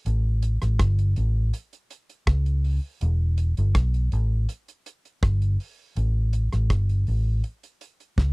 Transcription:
0.06 0.56 A1 loud
0.06 closed hi-hat loud
0.42 closed hi-hat medium
0.62 0.78 A1 medium
0.62 cross-stick medium
0.62 closed hi-hat medium
0.79 1.13 G1 medium
0.79 kick loud
0.79 cross-stick loud
0.79 closed hi-hat medium
0.99 closed hi-hat medium
1.16 1.50 A1 loud
1.16 closed hi-hat medium
1.53 closed hi-hat medium
1.73 closed hi-hat medium
1.90 closed hi-hat medium
2.10 closed hi-hat medium
2.27 2.78 C#2 loud
2.27 kick loud
2.27 cross-stick loud
2.27 closed hi-hat medium
2.46 closed hi-hat medium
2.64 open hi-hat medium
3.01 3.52 E1 loud
3.01 closed hi-hat loud
3.38 closed hi-hat medium
3.57 3.74 G1 medium
3.57 closed hi-hat medium
3.75 4.08 B1 medium
3.75 kick loud
3.75 cross-stick loud
3.75 closed hi-hat medium
3.94 closed hi-hat medium
4.12 4.46 A1 medium
4.12 closed hi-hat medium
4.49 closed hi-hat medium
4.68 closed hi-hat medium
4.86 closed hi-hat medium
5.05 closed hi-hat soft
5.23 5.56 G1 loud
5.23 kick loud
5.23 cross-stick loud
5.23 closed hi-hat medium
5.42 closed hi-hat medium
5.60 open hi-hat medium
5.96 6.47 A1 loud
5.96 closed hi-hat loud
6.33 closed hi-hat medium
6.52 6.69 A1 loud
6.52 cross-stick medium
6.52 closed hi-hat medium
6.70 7.03 G1 medium
6.70 kick loud
6.70 cross-stick loud
6.70 closed hi-hat medium
6.89 closed hi-hat medium
7.07 7.41 A1 loud
7.07 open hi-hat medium
7.44 closed hi-hat medium
7.63 closed hi-hat medium
7.81 closed hi-hat medium
8.00 closed hi-hat medium
8.18 8.32 C#2 loud
8.18 kick loud
8.18 snare medium

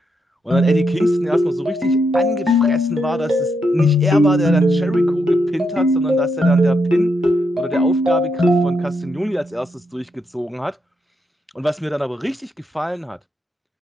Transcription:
0.51 0.83 F3 medium
0.68 1.17 A4 medium
1.00 1.31 F4 medium
1.32 1.49 F4 medium
1.32 1.65 G4 medium
1.66 2.15 D#5 medium
1.82 2.15 C4 medium
2.14 2.47 C5 medium
2.14 2.63 F5 medium
2.47 2.80 A#3 medium
2.63 3.13 D5 medium
2.97 3.28 A#4 medium
3.29 3.46 A#4 medium
3.29 3.62 C5 medium
3.63 4.12 F4 medium
3.79 4.12 D3 medium
4.12 4.45 D4 medium
4.12 4.61 G4 medium
4.45 4.78 F3 medium
4.62 5.10 A4 medium
4.94 5.26 F4 medium
5.27 5.43 F4 medium
5.27 5.60 G4 medium
5.60 6.09 D#5 medium
5.76 6.09 C4 medium
6.09 6.42 C5 medium
6.42 6.75 F3 medium
6.58 7.08 A4 medium
6.91 7.23 F4 medium
7.24 7.40 F4 medium
7.24 7.57 G4 medium
7.57 8.06 D#5 medium
7.73 8.06 C4 medium
8.06 8.39 C5 medium
8.06 8.46 F5 medium
8.39 11.67 F3 medium
8.39 11.71 F4 medium
8.47 11.75 F5 medium

